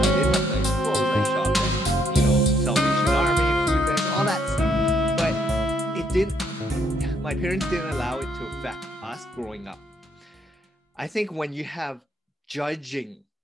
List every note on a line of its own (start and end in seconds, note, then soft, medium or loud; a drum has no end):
0.00 0.11 G#1 loud
0.00 2.11 D#3 medium
0.00 2.11 G#3 medium
0.00 2.12 F#4 medium
0.00 2.12 C5 medium
0.00 snare medium
0.00 closed hi-hat medium
0.00 tambourine medium
0.05 0.39 C#4 medium
0.23 0.31 C2 medium
0.23 closed hi-hat medium
0.34 0.42 G#1 soft
0.34 snare loud
0.34 clap medium
0.34 closed hi-hat medium
0.34 tambourine medium
0.54 0.76 G#1 medium
0.64 1.82 C4 medium
0.64 open hi-hat medium
0.64 tambourine medium
0.85 closed hi-hat medium
0.95 1.02 G#2 soft
0.95 closed hi-hat medium
0.95 tambourine medium
1.15 1.22 G#2 loud
1.25 closed hi-hat medium
1.45 1.53 G#1 medium
1.45 closed hi-hat medium
1.55 1.78 G#1 medium
1.55 1.83 C6 medium
1.55 snare loud
1.55 clap medium
1.55 closed hi-hat medium
1.55 tambourine medium
1.85 2.00 F1 loud
1.85 2.14 F5 medium
1.85 open hi-hat medium
1.85 tambourine medium
2.06 closed hi-hat medium
2.15 2.38 C#2 loud
2.15 4.54 C#3 medium
2.15 4.54 G#3 medium
2.15 4.55 F4 medium
2.15 4.54 C5 medium
2.15 kick loud
2.15 closed hi-hat medium
2.15 crash loud
2.15 tambourine medium
2.46 kick medium
2.46 closed hi-hat medium
2.46 tambourine medium
2.66 2.70 C#2 medium
2.66 closed hi-hat medium
2.76 2.91 C#2 medium
2.76 3.08 D#4 loud
2.76 snare loud
2.76 clap medium
2.76 closed hi-hat medium
2.76 tambourine medium
3.06 3.22 C#3 loud
3.06 3.69 F4 loud
3.06 kick loud
3.06 open hi-hat medium
3.06 tambourine medium
3.27 closed hi-hat soft
3.37 kick loud
3.37 closed hi-hat loud
3.37 tambourine medium
3.57 3.61 C#2 soft
3.67 3.82 C#2 medium
3.67 4.30 D#4 loud
3.67 kick medium
3.67 closed hi-hat medium
3.67 tambourine medium
3.87 closed hi-hat medium
3.97 snare loud
3.97 clap medium
3.97 closed hi-hat medium
3.97 tambourine medium
4.18 4.25 C#3 loud
4.28 4.60 C#4 medium
4.28 open hi-hat medium
4.48 4.56 G#1 loud
4.48 closed hi-hat medium
4.57 4.81 A1 loud
4.57 6.66 C#3 medium
4.57 6.66 G#3 medium
4.57 6.67 A3 medium
4.57 5.19 E4 loud
4.57 6.67 E4 medium
4.57 kick loud
4.57 closed hi-hat medium
4.88 kick medium
4.88 closed hi-hat medium
5.08 5.13 A1 soft
5.08 closed hi-hat medium
5.18 5.34 A1 medium
5.18 6.36 E4 medium
5.18 snare loud
5.18 clap medium
5.18 closed hi-hat medium
5.49 5.64 A2 loud
5.49 kick loud
5.49 open hi-hat medium
5.69 closed hi-hat soft
5.79 closed hi-hat loud
6.00 6.04 A1 soft
6.09 6.24 A1 medium
6.09 kick medium
6.09 closed hi-hat medium
6.30 kick medium
6.30 closed hi-hat medium
6.40 snare loud
6.40 clap medium
6.40 closed hi-hat medium
6.60 6.68 A2 loud
6.69 7.15 G#1 loud
6.69 9.08 C#3 medium
6.69 9.09 G#3 medium
6.69 9.09 C4 medium
6.69 9.09 F4 medium
6.69 kick medium
6.69 open hi-hat medium
6.90 closed hi-hat medium
7.01 kick loud
7.01 closed hi-hat medium
7.31 kick medium
7.31 closed hi-hat medium
7.51 7.55 G#1 soft
7.51 closed hi-hat medium
7.61 7.76 G#1 medium
7.61 7.93 D#4 medium
7.61 snare loud
7.61 clap medium
7.61 closed hi-hat medium
7.92 8.06 G#2 loud
7.92 8.11 F4 medium
7.92 kick medium
7.92 open hi-hat medium
8.12 9.14 F4 loud
8.12 closed hi-hat soft
8.22 kick loud
8.22 closed hi-hat medium
8.42 8.46 C#2 soft
8.52 8.67 C#2 medium
8.52 kick medium
8.52 closed hi-hat medium
8.72 closed hi-hat medium
8.82 snare loud
8.82 clap medium
8.82 closed hi-hat medium
9.02 9.10 G#2 loud
9.12 9.40 F#4 loud
9.12 open hi-hat medium
9.33 9.41 F1 medium
9.33 closed hi-hat medium
9.39 11.81 C#3 medium
9.39 11.81 F#3 medium
9.39 9.44 E4 medium
9.39 11.25 F4 loud
9.43 9.66 F#1 loud
9.43 11.81 A#3 medium
9.43 11.82 F4 medium
9.43 kick loud
9.43 closed hi-hat medium
9.73 kick medium
9.73 snare medium
9.73 closed hi-hat medium
9.93 9.97 F#1 soft
9.93 closed hi-hat medium
10.03 10.18 F#1 medium
10.03 snare loud
10.03 clap medium
10.03 closed hi-hat medium
10.34 10.49 F#2 loud
10.34 kick loud
10.34 open hi-hat medium
10.54 closed hi-hat soft
10.64 snare medium
10.64 closed hi-hat medium
10.84 10.88 F#1 soft
10.94 11.09 F#1 medium
10.94 closed hi-hat medium
11.14 closed hi-hat medium
11.24 closed hi-hat medium
11.45 11.53 F#2 medium
11.54 snare loud
11.54 open hi-hat medium
11.75 11.83 F1 medium
11.75 snare medium
11.75 closed hi-hat medium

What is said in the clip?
I didn't have nice clothes. I shopped at, you know, Salvation Army, food banks, all that stuff. But it didn't, my parents didn't allow it to affect us growing up. I think when you have judging